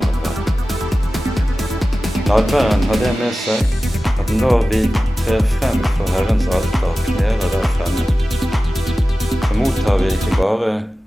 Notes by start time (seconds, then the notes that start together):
Already playing: E4 G4, riser
0.02 E3 A4, kick, snare, closed hi-hat, shaker
0.14 E1 E3, closed hi-hat, shaker
0.25 E1 E3, snare, open hi-hat, shaker
0.36 E1 G3, closed hi-hat, shaker
0.47 E3, kick, snare, closed hi-hat, shaker
0.58 E1 B3, closed hi-hat, shaker
0.69 E1 E4, snare, open hi-hat, shaker
0.81 E1 E4, closed hi-hat, shaker
0.92 E3, kick, snare, closed hi-hat, shaker
1.03 E1 E3, closed hi-hat, shaker
1.14 D1 E3, snare, open hi-hat, shaker
1.25 E1 G3, closed hi-hat, high conga, shaker
1.37 E3, kick, snare, closed hi-hat, shaker
1.48 E1 B3, closed hi-hat
1.59 E1 E4, snare, open hi-hat, shaker
1.70 E1 E4, closed hi-hat, shaker
1.81 E3, kick, snare, closed hi-hat, shaker
1.93 E1 E3, snare, closed hi-hat, shaker
2.04 E1 E3, snare, open hi-hat, shaker
2.15 E1 G3, snare, closed hi-hat, high conga, shaker
2.26 E3, kick, snare, closed hi-hat, shaker
2.37 E1 E3, snare, closed hi-hat, shaker
2.49 E1 E3, snare, open hi-hat, shaker
2.60 E1 G3, snare, closed hi-hat, shaker
2.71 E3, kick, snare, closed hi-hat, reverse cymbal, shaker
2.82 E1 E3, snare, closed hi-hat, high conga, shaker
2.93 D1 E3, snare, open hi-hat, shaker
3.05 E1 E3, snare, open hi-hat, shaker
3.61 E3 E4 G4 B4, kick, closed hi-hat, crash, impact, shaker
3.72 E1 G4, closed hi-hat
3.83 E1 B3, open hi-hat, shaker
3.94 E1 G3, closed hi-hat, shaker
4.05 B3, kick, clap, closed hi-hat, shaker
4.16 E1 E3, closed hi-hat
4.28 E1 E4, open hi-hat, shaker
4.39 E1 B3, closed hi-hat, shaker
4.50 E3, kick, closed hi-hat, shaker
4.61 E1 G4, closed hi-hat
4.72 D1 B3, open hi-hat, shaker
4.84 E1 G3, closed hi-hat, high conga, shaker
4.95 B3, kick, clap, closed hi-hat, shaker
5.06 E1 E3, closed hi-hat
5.17 E1 E4, open hi-hat, shaker
5.28 E1 B3, closed hi-hat, shaker
5.40 E3, kick, closed hi-hat, shaker
5.51 E1 G4, closed hi-hat
5.62 E1 B3, open hi-hat, shaker
5.73 E1 G3, closed hi-hat, high conga, shaker
5.84 B3, kick, clap, closed hi-hat, shaker
5.96 E1 E3, closed hi-hat
6.07 E1 E4, open hi-hat, shaker
6.18 E1 B3, closed hi-hat, shaker
6.29 E3, kick, closed hi-hat, shaker
6.40 E1 G4, closed hi-hat, high conga
6.52 D1 B3, open hi-hat, shaker
6.63 E1 G3, open hi-hat, shaker
6.74 B3, kick, clap, closed hi-hat, high conga, shaker
6.85 E1 E3, closed hi-hat
6.96 E1 E4, open hi-hat, shaker
7.08 E1 B3, closed hi-hat, high conga, shaker
7.19 E3, kick, closed hi-hat, shaker
7.30 E1 G4, closed hi-hat
7.41 E1 B3, open hi-hat, shaker
7.52 E1 G3, closed hi-hat, shaker
7.64 B3, kick, clap, closed hi-hat, shaker
7.75 E1 E3, closed hi-hat
7.86 E1 E4, open hi-hat, shaker
7.97 E1 B3, closed hi-hat, shaker
8.08 E3, kick, closed hi-hat, shaker
8.20 E1 G4, closed hi-hat
8.31 D1 B3, open hi-hat, shaker
8.42 E1 G3, closed hi-hat, high conga, shaker
8.53 B3, kick, clap, closed hi-hat, shaker
8.64 E1 E3, closed hi-hat
8.75 E1 E4, open hi-hat, shaker
8.87 E1 B3, closed hi-hat, shaker
8.98 E3, kick, closed hi-hat, shaker
9.09 E1 G4, closed hi-hat
9.20 E1 B3, open hi-hat, shaker
9.31 E1 G3, closed hi-hat, high conga, shaker
9.43 B3, kick, clap, closed hi-hat, shaker
9.54 E1 E3, closed hi-hat
9.65 E1 E4, open hi-hat, shaker
9.76 E1 B3, closed hi-hat, shaker
9.87 E3, kick, closed hi-hat, shaker
9.99 E1 G4, closed hi-hat, high conga
10.10 D1 G4, open hi-hat, shaker
10.21 E1 B3, open hi-hat, shaker
10.32 G3, kick, clap, closed hi-hat, high conga, shaker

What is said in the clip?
nadværen. Nadværen har det med seg at når vi trer frem for Herrens alter og kneler der fremme, så mottar vi ikke bare